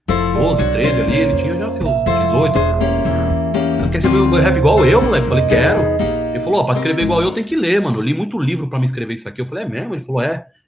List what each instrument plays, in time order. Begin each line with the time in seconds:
0.08 upright bass F1, nylon-string guitar F3 E4 A4 C5
0.36 vibraphone D5
0.58 upright bass B1, nylon-string guitar D4 F#4 C#5
0.83 nylon-string guitar C#4 F4 C5
1.07 upright bass A#1, nylon-string guitar A#3, vibraphone C#5
1.32 upright bass F2, vibraphone C5
1.81 upright bass A#1
1.86 vibraphone E5
2.06 upright bass F1, nylon-string guitar F3 E4 A4 C5
2.55 upright bass E1, nylon-string guitar D4 G#4 C5
2.80 nylon-string guitar A#3 C#4 G4
3.05 upright bass E1, nylon-string guitar E3
3.30 upright bass E2
3.54 nylon-string guitar A#3 C#4 G4
3.79 upright bass E1
4.04 upright bass D2, nylon-string guitar D3 C4 F4 G4
4.32 vibraphone C5
4.77 nylon-string guitar D4 A4 C5
5.01 upright bass A#1, nylon-string guitar A#3
5.06 vibraphone A#4
5.27 upright bass F2
5.32 vibraphone D#5
5.50 upright bass E2, nylon-string guitar B3 D#4 G#4
5.76 upright bass E2
5.99 upright bass A#1, nylon-string guitar A#3 D#4 G4
6.75 nylon-string guitar C4 G4 A#4
6.99 upright bass G#1, nylon-string guitar G#3
7.25 upright bass D#2, nylon-string guitar C4 D4 A4
7.50 upright bass F1
7.75 upright bass F1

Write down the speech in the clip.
12, 13 ali, ele tinha já seus 18. Eu falei, quer escrever um rap igual eu, moleque? Eu falei, quero. Ele falou, ó, pra escrever igual eu tem que ler, mano. Eu li muito livro pra me escrever isso aqui. Eu falei, é mesmo? Ele falou, é.